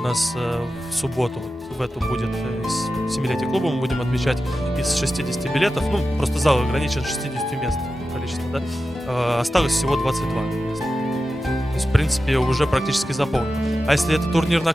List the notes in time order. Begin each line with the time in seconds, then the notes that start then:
Already playing: D3
0.08 E2 E3 B5
0.43 E4
0.75 E2
1.07 E4
1.38 G#3
1.71 G#4
2.00 A1 A2 A3 C4 C5 D6
2.32 A3
2.62 E3 C4 C6
2.96 A3
3.26 G2 C3 A5
3.59 A2
3.89 B1 B2 B3 F4 D5 F5
4.22 D3
4.46 E2 C5
4.52 F2 D4 D5
4.84 F2 D3 D5
5.17 B2
5.47 C3 D3 A5
5.79 D2 D3 A3 E4
6.12 D4
6.41 D3 E4 A5
6.74 D4
7.04 C3 D3 G5
7.36 B2 D3 G#5
7.67 E2 G#3 B4
8.00 G#3
8.32 B3
8.62 G#3
8.95 B3
9.27 E4
9.56 A1 A2 E3 A3 E4 C5 B5
9.88 E3 A3 C6
10.21 C4
10.51 A3
10.81 C3 C4 A5
11.15 E4
11.45 C2 C3 G3 D4 G5
11.76 G3
12.09 D4
12.39 E3 G3 C6
12.71 B2 G3 D6
13.02 C3
13.33 D2 D3 F3 A3 D5 E5 E6
13.65 D4
13.97 F3 F4 D6
14.29 D4
14.59 C3 D3 A5